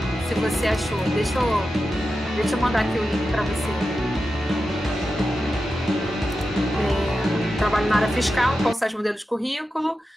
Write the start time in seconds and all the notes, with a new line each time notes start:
0.01 B1 E3 B3 E4 G#4 B4, kick, open hi-hat
0.18 E1 E3 B3 E4 G#4 B4
0.35 E1 E3 B3 E4 G#4 B4, snare, open hi-hat
0.53 D2 E3 B3 E4 G#4 B4, kick
0.69 E1 E3 B3 E4 G#4 B4, kick, open hi-hat
0.87 E1 E3 B3 E4 G#4 B4
1.04 E1 E3 B3 E4 G#4 B4, snare, open hi-hat
1.22 D2 E3 B3 E4 G#4 B4, kick
1.40 E1 E3 B3 E4 G#4 B4, kick, open hi-hat
1.57 E3 B3 E4 G#4 B4
1.74 E1 E3 B3 E4 G#4 B4, snare
1.90 D2 D3 F#3 A3 D4 F#4 D5, kick, crash
2.08 D2 D3 F#3 A3 D4 F#4 D5
2.25 D2 D3 F#3 A3 D4 F#4 D5
2.42 D2 D3 F#3 A3 D4 F#4 D5, snare, open hi-hat
2.60 D2 D3 F#3 A3 D4 F#4 D5, kick
2.77 A2 D3 F#3 A3 D4 F#4 D5, kick, open hi-hat
2.94 D2 D3 F#3 A3 D4 F#4 D5
3.11 D2 D3 F#3 A3 D4 F#4 D5, snare, open hi-hat
3.28 B1 D3 F#3 A3 D4 F#4 D5, kick
3.46 D2 D3 F#3 A3 D4 F#4 D5, kick, open hi-hat
3.63 D2 D3 F#3 A3 D4 F#4 D5
3.79 D2 D3 F#3 A3 D4 F#4 D5, snare, open hi-hat
3.98 B2 D3 F#3 A3 D4 F#4 D5, kick
4.14 D2 D3 F#3 A3 D4 F#4 D5, kick, open hi-hat
4.32 D3 F#3 A3 D4 F#4 D5
4.49 D2 D3 F#3 A3 D4 F#4 D5, snare, open hi-hat
4.66 F#1 D3 F#3 A3 D4 F#4 D5, snare
4.83 G1 G2 D3 G3 B3 D4 G4, kick, crash
5.02 G1, kick, crash
5.17 B1 G2 D3 G3 B3 D4 G4, snare, crash
5.35 D2 G2 D3 G3 B3 D4 G4, crash
5.53 G1 G2 D3 G3 B3 D4 G4, kick, crash
5.70 E1, crash
5.87 G1 G2 D3 G3 B3 D4 G4, snare, crash
6.04 G1 G2 D3 G3 B3 D4 G4, crash
6.21 G1 G2 D3 G3 B3 D4 G4, kick, crash
6.39 G1, kick, crash
6.55 B1 G2 D3 G3 B3 D4 G4, snare, crash
6.73 C#2 G2 D3 G3 B3 D4 G4, crash
6.90 D2 D3 A3 D4 A4, kick, crash
7.07 B1, crash
7.24 A1 A2 E3 A3 E4, snare, crash
7.41 A1 A2 E3 A3 E4, crash
7.57 G1 G2 D3 G3 B3 D4 G4, kick, crash
7.76 G1, kick, crash
7.92 B1 G2 D3 G3 B3 D4 G4, snare, crash
8.09 D2 G2 D3 G3 B3 D4 G4, crash
8.25 G1 G2 D3 G3 B3 D4 G4, kick, crash
8.43 E1, crash
8.59 G1 G2 D3 G3 B3 D4 G4, snare, crash